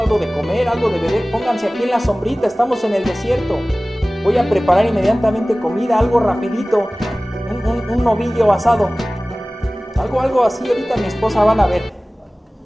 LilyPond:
<<
  \new Staff \with { instrumentName = "Tonewheel organ" } { \time 12/8 \key e \minor \tempo 4. = 61 <d' g' fis''>1. | <g' d'' fis''>1. | <g' d'' fis''>1. | }
  \new Staff \with { instrumentName = "Upright piano" } { \time 12/8 \key e \minor <fis' g' b' d''>8 <fis' g' b' d''>8 <fis' g' b' d''>8 <fis' g' b' e''>8 <fis' g' b' d''>8 <fis' g' b' d''>8 <fis' g' b' d''>8 <fis' g' b' e''>8 <fis' g' b' e''>8 <fis' g' b' d''>8 <fis' g' b' d''>8 <fis' g' b' d''>8 | <fis' g' b' d''>8 <fis' g' b' d''>8 <fis' g' b' d''>8 <fis' g' b' d''>8 <fis' g' b' d''>8 <fis' g' b' e''>8 <fis' g' b' d''>8 <fis' g' b' d''>8 <fis' g' b' e''>8 <fis' g' b' d''>8 <fis' g' b' d''>8 <fis' g' b' d''>8 | <fis' g' b' e''>8 <fis' g' b' d''>8 <fis' g' b' d''>8 <fis' g' b' e''>8 <fis' g' b' e''>8 <fis' g' b' e''>8 <fis' g' b' e''>8 <fis' g' b' d''>8 <fis' g' b' d''>8 <fis' g' b' e''>8 <fis' g' b' e''>8 <fis' g' b' d''>8 | }
  \new Staff \with { instrumentName = "Lead electric guitar" } { \time 12/8 \key e \minor d''8 b'8 a'8 g'8 e'8 b8 r4 a'8 g'8 e'8 a'8 | g'8 d'8 b2. r2 | r1 a'8 g'8 e'8 a'8 | }
  \new Staff \with { instrumentName = "Clean electric guitar" } { \time 12/8 \key e \minor r4. <e g d' fis'>8 r2 r8 <e g d' fis'>8 r4 | r4. <e g d' fis'>8 r2 r8 <e g d' fis'>8 r4 | r4. <e g d' fis'>8 r2 r8 <e g d' fis'>8 r4 | }
  \new Staff \with { instrumentName = "Fingered electric bass" } { \clef bass \time 12/8 \key e \minor e,4 e,8 b,,8 r4 b,,8 r4 b,,4. | e,4 e,8 b,,8 r4 b,,8 r4 b,,4. | e,4 e,8 b,,8 r4 b,,8 r4 b,,4. | }
  \new DrumStaff \with { instrumentName = "Drums" } \drummode { \time 12/8 <hh bd>8 hh8 hh8 <hh sn>8 hh8 hh8 <hh bd>8 hh8 hh8 <hh sn>8 hh8 <hh bd>8 | <hh bd>8 hh8 hh8 <hh sn>8 hh8 hh8 <hh bd>8 hh8 hh8 <hh sn>8 hh8 <hh bd>8 | <hh bd>8 hh8 hh8 <hh sn>8 hh8 <hh bd>8 <hh bd>8 hh8 hh8 <hh sn>8 hh8 <hh bd>8 | }
>>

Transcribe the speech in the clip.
algo de comer, algo de beber, pónganse aquí en la sombrita, estamos en el desierto. Voy a preparar inmediatamente comida, algo rapidito, un, novillo asado. Algo, algo así, ahorita mi esposa van a ver.